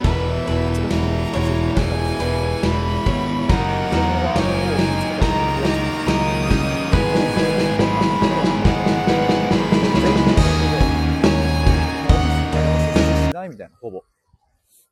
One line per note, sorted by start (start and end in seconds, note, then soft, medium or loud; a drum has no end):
0.00 0.46 E2 medium
0.00 0.47 B2 medium
0.00 0.47 E3 medium
0.00 3.45 G#3 medium
0.00 3.46 B3 soft
0.04 0.38 E1 medium
0.04 2.20 E2 medium
0.04 3.46 E4 medium
0.04 0.46 B4 medium
0.04 0.93 E5 medium
0.04 kick medium
0.04 snare medium
0.04 ride medium
0.47 0.82 E1 medium
0.47 0.89 E2 medium
0.47 0.90 B2 medium
0.47 0.90 E3 medium
0.47 1.33 B4 medium
0.47 ride medium
0.90 1.24 E1 medium
0.90 1.33 E2 medium
0.90 1.33 B2 medium
0.90 1.33 E3 medium
0.90 2.62 G#3 medium
0.90 1.76 A#5 medium
0.90 snare medium
0.90 ride medium
1.33 1.68 E1 medium
1.33 1.76 E2 medium
1.33 1.76 B2 medium
1.33 1.76 E3 medium
1.33 2.19 E4 medium
1.33 2.20 C#5 medium
1.33 ride medium
1.77 2.11 E1 medium
1.77 2.19 E2 medium
1.77 2.19 B2 medium
1.77 2.19 E3 loud
1.77 3.50 G#4 medium
1.77 2.66 G#5 medium
1.77 kick medium
1.77 snare medium
1.77 ride medium
2.20 2.53 E1 medium
2.20 2.61 E2 medium
2.20 2.62 B2 medium
2.20 2.63 E3 medium
2.20 3.49 E4 medium
2.20 3.06 B4 medium
2.20 ride medium
2.63 2.97 E1 medium
2.63 3.05 E2 medium
2.63 3.05 B2 medium
2.63 3.05 E3 medium
2.63 3.49 G#3 medium
2.63 3.52 B5 loud
2.63 snare medium
2.63 ride medium
3.06 3.40 G#1 medium
3.06 3.47 E2 medium
3.06 3.47 B2 medium
3.06 3.47 E3 medium
3.06 3.50 B3 medium
3.06 3.49 C#5 medium
3.06 kick medium
3.06 ride medium
3.49 3.83 F#1 medium
3.49 3.91 D#3 medium
3.49 6.90 F#3 medium
3.49 3.91 F#3 medium
3.49 4.35 F#3 medium
3.49 3.91 A#3 medium
3.49 6.90 C#4 medium
3.49 10.34 D#4 medium
3.49 3.93 D#4 loud
3.49 3.92 D#4 loud
3.49 4.35 A#4 medium
3.49 3.92 A#4 loud
3.49 4.37 F#5 medium
3.49 kick loud
3.49 snare medium
3.49 ride medium
3.91 4.25 E2 medium
3.91 4.34 D#3 medium
3.91 4.34 F#3 medium
3.91 4.34 A#3 medium
3.91 4.35 D#4 medium
3.91 4.36 D#4 medium
3.91 4.36 A#4 medium
3.91 snare medium
3.91 ride medium
4.35 5.02 F#1 medium
4.35 4.76 D#3 medium
4.35 4.78 F#3 medium
4.35 6.08 F#3 medium
4.35 4.78 A#3 loud
4.35 4.77 A#3 medium
4.35 4.79 D#4 loud
4.35 4.78 D#4 loud
4.35 4.79 A#4 loud
4.35 5.21 C#5 medium
4.35 5.22 G#5 loud
4.35 snare medium
4.35 ride medium
4.77 5.20 D#3 medium
4.77 5.21 F#3 medium
4.77 5.20 A#3 medium
4.77 5.21 A#3 medium
4.77 5.21 D#4 medium
4.77 5.65 D#4 medium
4.77 5.22 D#4 medium
4.77 5.22 A#4 medium
4.77 snare medium
4.77 ride medium
5.21 5.88 C#2 medium
5.21 5.62 D#3 medium
5.21 5.63 F#3 medium
5.21 5.63 A#3 medium
5.21 5.64 D#4 loud
5.21 5.64 D#4 medium
5.21 6.06 A#4 medium
5.21 6.94 A#4 medium
5.21 5.64 A#4 loud
5.21 6.08 A#5 medium
5.21 kick medium
5.21 snare medium
5.21 ride medium
5.63 6.05 D#3 medium
5.63 6.07 F#3 medium
5.63 6.06 A#3 medium
5.63 6.07 D#4 medium
5.63 6.08 D#4 medium
5.63 8.22 D#4 medium
5.63 6.07 A#4 loud
5.63 snare medium
5.63 ride medium
6.07 6.74 C#2 medium
6.07 6.49 D#3 medium
6.07 6.49 F#3 medium
6.07 6.97 F#3 medium
6.07 6.49 A#3 medium
6.07 6.49 A#3 loud
6.07 6.50 D#4 medium
6.07 6.50 D#4 loud
6.07 6.93 A#4 medium
6.07 6.50 A#4 medium
6.07 6.94 D#6 loud
6.07 snare medium
6.07 ride medium
6.49 6.91 D#3 medium
6.49 6.91 F#3 medium
6.49 6.91 A#3 medium
6.49 6.94 C#4 medium
6.49 6.93 D#4 medium
6.49 10.01 D#4 loud
6.49 6.91 A#4 medium
6.49 kick medium
6.49 snare medium
6.49 ride medium
6.92 7.27 G#1 loud
6.92 7.35 G#2 loud
6.92 9.09 G#2 medium
6.92 7.35 D#3 loud
6.92 7.35 G#3 medium
6.92 10.35 G#3 medium
6.92 7.36 G#3 loud
6.92 7.35 B3 loud
6.92 7.36 D#4 medium
6.92 10.34 F#4 medium
6.92 7.36 G#4 loud
6.92 7.35 B4 loud
6.92 10.35 B4 medium
6.92 7.79 G#5 loud
6.92 kick loud
6.92 snare loud
7.15 snare medium
7.36 7.69 G#1 loud
7.36 7.78 G#2 medium
7.36 7.78 D#3 medium
7.36 7.76 G#3 medium
7.36 7.79 G#3 medium
7.36 7.77 B3 medium
7.36 7.78 D#4 medium
7.36 7.78 G#4 medium
7.36 8.22 B4 medium
7.36 snare medium
7.58 snare medium
7.78 8.12 G#1 medium
7.78 8.21 G#2 loud
7.78 8.22 D#3 medium
7.78 9.51 F#3 medium
7.78 8.20 G#3 loud
7.78 8.22 G#3 loud
7.78 8.20 B3 medium
7.78 8.21 D#4 loud
7.78 8.22 G#4 loud
7.78 8.61 B5 loud
7.78 snare loud
8.01 snare loud
8.21 8.55 G#1 medium
8.21 8.64 G#2 medium
8.21 8.64 D#3 medium
8.21 8.63 G#3 medium
8.21 8.65 G#3 medium
8.21 8.63 B3 medium
8.21 8.64 D#4 medium
8.21 9.07 D#4 medium
8.21 8.64 G#4 medium
8.21 9.08 C#5 medium
8.21 snare loud
8.44 snare loud
8.64 8.99 G#1 loud
8.64 9.07 G#2 medium
8.64 9.07 D#3 loud
8.64 9.07 G#3 loud
8.64 9.07 B3 loud
8.64 9.08 D#4 loud
8.64 9.08 G#4 loud
8.64 10.38 B4 medium
8.64 9.53 F#5 loud
8.64 kick medium
8.64 snare loud
8.86 snare loud
9.07 9.42 G#1 medium
9.07 9.50 G#2 medium
9.07 9.50 D#3 loud
9.07 9.49 G#3 medium
9.07 9.51 G#3 medium
9.07 9.50 B3 loud
9.07 10.38 D#4 medium
9.07 9.51 D#4 medium
9.07 9.51 G#4 medium
9.07 9.93 B4 medium
9.07 snare loud
9.29 snare loud
9.51 9.85 G#1 medium
9.51 9.93 G#2 medium
9.51 9.94 D#3 medium
9.51 10.38 F#3 medium
9.51 9.93 G#3 loud
9.51 9.94 G#3 medium
9.51 9.94 B3 loud
9.51 9.94 D#4 loud
9.51 9.95 G#4 loud
9.51 10.37 B5 loud
9.51 snare loud
9.72 snare loud
9.83 snare loud
9.94 10.28 C#2 loud
9.94 10.35 G#2 loud
9.94 10.35 D#3 loud
9.94 10.35 G#3 medium
9.94 10.35 G#3 loud
9.94 10.38 B3 medium
9.94 10.35 B3 medium
9.94 10.35 D#4 loud
9.94 10.36 G#4 loud
9.94 10.36 C#5 medium
9.94 snare loud
10.05 snare loud
10.16 snare loud
10.27 snare loud
10.37 10.67 D#2 loud
10.37 11.64 D#3 medium
10.37 12.53 D#3 medium
10.37 11.65 A#3 loud
10.37 13.32 C#4 medium
10.37 11.65 D#4 loud
10.37 13.32 F#4 medium
10.37 11.65 F#4 loud
10.37 11.23 D#5 loud
10.37 11.20 G#5 loud
10.37 kick loud
10.37 crash loud
10.37 crash medium
10.81 11.10 D#2 loud
10.81 11.66 C#4 medium
10.81 kick medium
10.81 crash medium
11.23 11.83 D#2 medium
11.23 12.52 A#4 medium
11.23 12.09 C#5 medium
11.23 12.06 G#5 loud
11.23 snare loud
11.23 crash medium
11.66 12.94 D#3 medium
11.66 12.94 A#3 medium
11.66 12.94 C#4 medium
11.66 12.94 D#4 medium
11.66 12.93 F#4 medium
11.66 kick medium
11.66 crash medium
12.09 12.39 D#2 loud
12.09 13.32 D#4 medium
12.09 12.96 D#5 medium
12.09 12.50 F#5 medium
12.09 kick loud
12.09 crash medium
12.52 12.82 D#2 loud
12.52 13.32 A#4 medium
12.52 13.32 D#5 loud
12.52 crash medium
12.95 13.25 D#2 medium
12.95 13.32 D#3 medium
12.95 13.32 A#3 medium
12.95 13.32 C#4 medium
12.95 13.32 D#4 medium
12.95 13.32 F#4 medium
12.95 13.32 A#4 medium
12.95 snare loud
12.95 crash medium